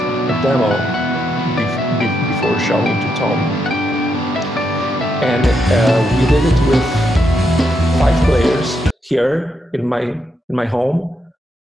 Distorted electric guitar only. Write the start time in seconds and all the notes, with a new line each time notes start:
Already playing: B2 F#3 B3 D4
0.10 B3 D4 F#4
0.30 E2 B2 E3 B3 E4 F#4
0.52 E3 B3 E4 F#4
0.73 E3 B3 E4 F#4
0.94 E2 B2 E3 B3 E4 F#4
1.15 E3 B3 E4 F#4
1.36 E3 B3 E4 F#4
1.57 E2 B2 E3 B3 E4 F#4
1.80 E3 B3 E4 F#4
2.00 G2 D3 G3 B3 D4 G4
2.22 G3 B3 D4 G4
2.43 G3 B3 D4 G4
2.65 G2 D3 G3 B3 D4 G4
2.86 G3 B3 D4 G4
3.07 G3 B3 D4 G4
3.29 G2 D3 G3 B3 D4 G4
3.50 G3 B3 D4 G4
3.72 G2 D3 G3 B3 D4 G4
3.92 G3 B3 D4 G4
4.13 G3 B3 D4 G4
4.35 G2 D3 G3 B3 D4 G4
4.58 G3 B3 D4 G4
4.78 G3 B3 D4 G4
5.01 G2 D3 G3 B3 D4 G4
5.22 G3 B3 D4 G4
5.43 B2 F#3 B3 D4 F#4
5.66 B3 D4 F#4
5.86 F#3 B3 D4 F#4
6.08 B2 F#3 B3 D4 F#4
6.29 F#3 B3 D4 F#4
6.50 B3 D4 F#4
6.71 B2 F#3 B3 D4 F#4
6.94 B3 D4 F#4
7.14 E2 B2 E3 B3 E4 F#4
7.37 E3 B3 E4 F#4
7.58 E3 B3 E4 F#4
7.80 E2 B2 E3 B3 E4 F#4
8.00 E3 B3 E4 F#4
8.21 E3 B3 E4 F#4
8.41 E2 B2 E3 B3 E4 F#4
8.64 E3 B3 E4 F#4
8.85 G2 D3 G3 B3 D4 G4